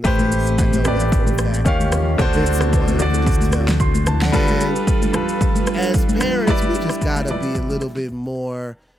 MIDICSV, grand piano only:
0, 0, Header, 1, 2, 480
1, 0, Start_track
1, 0, Key_signature, 0, "minor"
1, 0, Tempo, 535714
1, 44, Time_signature, 4, 2, 24, 8
1, 7679, End_track
2, 0, Start_track
2, 0, Title_t, "Grand piano"
2, 0, Program_c, 0, 0
2, 35, Note_on_c, 0, 57, 104
2, 44, Note_on_c, 0, 67, 97
2, 55, Note_on_c, 0, 71, 96
2, 63, Note_on_c, 0, 72, 113
2, 193, Control_c, 0, 64, 127
2, 625, Note_off_c, 0, 57, 0
2, 630, Note_off_c, 0, 67, 0
2, 635, Note_off_c, 0, 71, 0
2, 639, Note_off_c, 0, 72, 0
2, 756, Note_on_c, 0, 57, 83
2, 766, Note_on_c, 0, 67, 75
2, 777, Note_on_c, 0, 71, 72
2, 785, Note_on_c, 0, 74, 91
2, 1475, Note_on_c, 0, 51, 89
2, 1480, Note_off_c, 0, 57, 0
2, 1480, Note_off_c, 0, 67, 0
2, 1484, Note_on_c, 0, 61, 84
2, 1490, Note_off_c, 0, 71, 0
2, 1493, Note_on_c, 0, 67, 83
2, 1495, Note_off_c, 0, 74, 0
2, 1495, Control_c, 0, 64, 0
2, 1504, Note_on_c, 0, 77, 96
2, 1644, Control_c, 0, 64, 127
2, 1873, Note_off_c, 0, 51, 0
2, 1878, Note_off_c, 0, 61, 0
2, 1882, Note_off_c, 0, 67, 0
2, 1888, Note_off_c, 0, 77, 0
2, 1954, Note_on_c, 0, 50, 105
2, 1964, Note_on_c, 0, 62, 101
2, 1975, Note_on_c, 0, 66, 94
2, 1976, Control_c, 0, 64, 0
2, 1984, Note_on_c, 0, 72, 118
2, 2115, Control_c, 0, 64, 127
2, 2545, Note_off_c, 0, 50, 0
2, 2550, Note_off_c, 0, 62, 0
2, 2555, Note_off_c, 0, 66, 0
2, 2560, Note_off_c, 0, 72, 0
2, 2674, Note_on_c, 0, 50, 81
2, 2685, Note_on_c, 0, 62, 76
2, 2693, Note_on_c, 0, 66, 80
2, 2704, Note_on_c, 0, 74, 94
2, 3409, Note_on_c, 0, 84, 68
2, 3452, Note_off_c, 0, 50, 0
2, 3457, Note_off_c, 0, 62, 0
2, 3461, Note_off_c, 0, 66, 0
2, 3467, Note_off_c, 0, 74, 0
2, 3635, Note_off_c, 0, 84, 0
2, 3649, Note_on_c, 0, 81, 72
2, 3772, Note_off_c, 0, 81, 0
2, 3782, Note_on_c, 0, 78, 69
2, 3873, Note_on_c, 0, 55, 106
2, 3882, Note_on_c, 0, 65, 93
2, 3892, Note_on_c, 0, 69, 95
2, 3897, Control_c, 0, 64, 0
2, 3901, Note_on_c, 0, 71, 117
2, 4007, Note_off_c, 0, 78, 0
2, 4049, Control_c, 0, 64, 127
2, 4464, Note_off_c, 0, 55, 0
2, 4468, Note_off_c, 0, 65, 0
2, 4474, Note_off_c, 0, 69, 0
2, 4478, Note_off_c, 0, 71, 0
2, 4595, Note_on_c, 0, 55, 84
2, 4605, Note_on_c, 0, 65, 78
2, 4614, Note_on_c, 0, 69, 76
2, 4623, Note_on_c, 0, 71, 93
2, 5372, Note_off_c, 0, 55, 0
2, 5377, Note_off_c, 0, 65, 0
2, 5382, Note_off_c, 0, 69, 0
2, 5386, Note_off_c, 0, 71, 0
2, 5798, Note_on_c, 0, 55, 104
2, 5807, Note_on_c, 0, 64, 101
2, 5816, Control_c, 0, 64, 0
2, 5816, Note_on_c, 0, 71, 98
2, 5826, Note_on_c, 0, 74, 115
2, 5995, Control_c, 0, 64, 127
2, 6387, Note_off_c, 0, 55, 0
2, 6391, Note_off_c, 0, 64, 0
2, 6396, Note_off_c, 0, 71, 0
2, 6401, Note_off_c, 0, 74, 0
2, 6518, Note_on_c, 0, 53, 66
2, 6529, Note_on_c, 0, 64, 77
2, 6538, Note_on_c, 0, 71, 76
2, 6547, Note_on_c, 0, 74, 91
2, 6578, Note_on_c, 0, 55, 85
2, 6585, Note_off_c, 0, 53, 0
2, 7300, Note_off_c, 0, 64, 0
2, 7304, Note_off_c, 0, 71, 0
2, 7308, Note_off_c, 0, 74, 0
2, 7324, Note_off_c, 0, 55, 0
2, 7481, Note_on_c, 0, 55, 75
2, 7489, Note_on_c, 0, 64, 72
2, 7498, Note_on_c, 0, 71, 70
2, 7508, Note_on_c, 0, 76, 83
2, 7679, Note_off_c, 0, 55, 0
2, 7679, Note_off_c, 0, 64, 0
2, 7679, Note_off_c, 0, 71, 0
2, 7679, Note_off_c, 0, 76, 0
2, 7679, End_track
0, 0, End_of_file